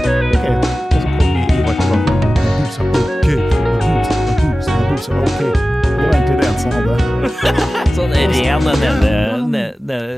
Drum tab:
CC |----------------|x---------------|----------------|----------------|
HH |x-x-x-x-x-x-----|--x-x-x-x-x-x-x-|x-x-x-x-x-x-x-x-|x-x-x-x-x-x-x-x-|
SD |----o------oo---|----o-------oo--|----o-------o---|----o------ooo--|
T1 |-------------o--|----------------|----------------|----------------|
T2 |--------------o-|----------------|----------------|----------------|
FT |---------------o|----------------|----------------|----------------|
BD |--o---o-o-o-----|o-----o-o-----o-|------o-o-o-----|o-----o-o-----o-|